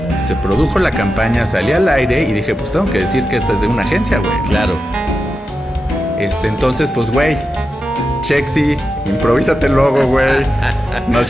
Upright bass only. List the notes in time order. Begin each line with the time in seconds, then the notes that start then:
0.09 C2
0.51 C#2
0.92 D#2
1.34 F2
1.61 muted upright bass stroke
1.76 E2
2.17 B1
2.58 A1
3.00 G1
3.41 F#1
3.82 G#1
4.24 A#1
4.65 F2
5.07 D#2
5.48 C#2
5.90 D2
6.31 E2
6.72 F2
7.14 D#2
7.41 muted upright bass stroke
7.55 C#2
7.96 C2
8.23 muted upright bass stroke
8.37 F1
8.78 A1
9.20 G1
9.61 F1
10.03 E1
10.44 G#1
10.86 B1